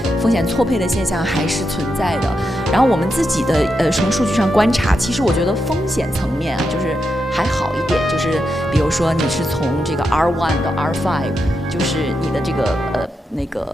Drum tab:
HH |xxxxxx|xxxxxx|xxxxxx|xxxxxx|
SD |---o--|---o--|---o--|---o--|
BD |o-o--o|o-o--o|o-o--o|o-o--o|

HH |xxxxxx|
SD |---o--|
BD |o-o--o|